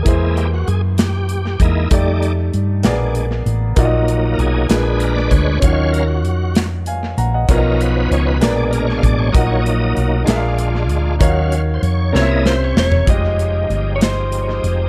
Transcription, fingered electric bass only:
X:1
M:6/8
L:1/8
Q:3/8=65
K:Ebm
V:1 name="Fingered electric bass" clef=bass
=E,,2 G,,3 E,, | F,,2 =G,, B,,,2 =A,,, | B,,,2 C,, B,,,2 =D,, | E,,2 F,,3 B,,, |
=B,,,2 ^C,, _B,,,2 =A,,, | B,,,2 C,, B,,,2 =D,, | E,,2 F,, =C,,2 =E,,, | [K:Fm] F,,,2 G,,,3 F,,, |]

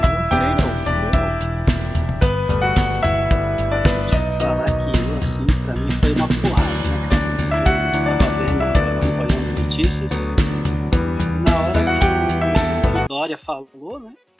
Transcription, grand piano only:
X:1
M:4/4
L:1/16
Q:1/4=110
K:Em
V:1 name="Grand piano"
[Ee]2 [Gg]4 [Dd]2 [Ee]4 z4 | [B,B]3 [Ff]3 [Ee]4- [Ee] [Dd] [B,B]2 [^D^d]2 | [^D^d]12- [Dd]2 z2 | z4 [Dd]3 [Ee] [Ff]3 [Dd] [Dd]3 [Ee] |
[Dd]8 z8 | z4 [Ee]3 [Ff] [Gg]3 [Ee] [Aa]3 [Ff] |]
V:2 name="Grand piano" clef=bass
z2 [E,B,D]12- [E,B,D]2 | z2 [G,A,B,]6 [G,A,B,]2 z6 | [^D,F,B,]16 | [E,F,D]6 z4 [E,F,D]2 z4 |
[D,F,B,]8- [D,F,B,]2 [D,F,B,]2 z4 | [E,G,B,]6 [E,G,B,]2 z6 [G,A,B,]2 |]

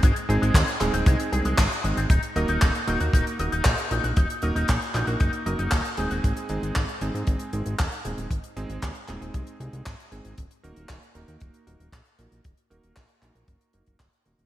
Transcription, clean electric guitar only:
X:1
M:4/4
L:1/16
Q:1/4=116
K:Ebdor
V:1 name="Clean electric guitar"
A, z A A, A, z A, C A, z A A, A, z A, C | E z e E E z E G E z e E E z E G | E z e E E z E G E z e E E z E G | z16 |
z16 | z16 | z16 |]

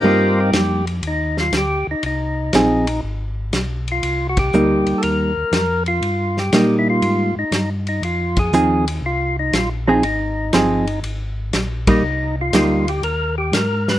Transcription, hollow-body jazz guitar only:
X:1
M:4/4
L:1/8
Q:"Swing" 1/4=120
K:Cm
V:1 name="Hollow-body jazz guitar"
[G,B,E]3 z4 z | z2 [F,CEA] z4 z | z2 [G,B,E]3 z3 | z2 [G,B,E]3 z3 |
z2 [F,CEA] z4 [F,CEA] | z2 [F,CEA] z4 [G,B,E] | z2 [G,B,E] z4 z |]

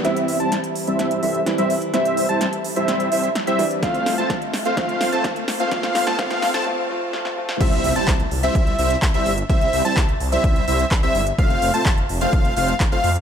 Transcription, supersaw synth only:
X:1
M:4/4
L:1/16
Q:1/4=127
K:C
V:1 name="Supersaw synth"
[G,CEce]3 [G,CEca] z3 [G,CEce]3 [G,CEce] z2 [G,CEce] z2 | [G,CEce]3 [G,CEca] z3 [G,CEce]3 [G,CEce] z2 [G,CEce] z2 | [A,CFcf]3 [A,CFca] z3 [A,CFcf] [A,CFf]3 [A,CFca] z3 [A,CFcf] | A,3 [A,CFca] [A,CFcf]3 [A,CFca] z8 |
[G,CEce]3 [G,CEca] z3 [G,CEce]3 [G,CEce] z2 [G,CEce] z2 | [G,CEce]3 [G,CEca] z3 [G,CEce]3 [G,CEce] z2 [G,CEce] z2 | [A,CFcf]3 [A,CFca] z3 [A,CFcf]3 [A,CFcf] z2 [A,CFcf] z2 |]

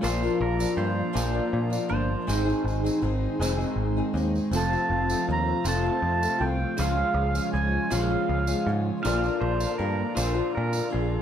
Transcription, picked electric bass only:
X:1
M:6/8
L:1/8
Q:3/8=53
K:Bb
V:1 name="Picked electric bass" clef=bass
B,,, B,,, G,, B,,, B,, G,,, | _A,,, A,,, A,,, F,,, A,,, E,, | F,,, F,,, E,, F,,, F,, C,, | _D,, D,, D,, B,,, D,, _A,, |
B,,, B,,, G,, B,,, B,, B,,, |]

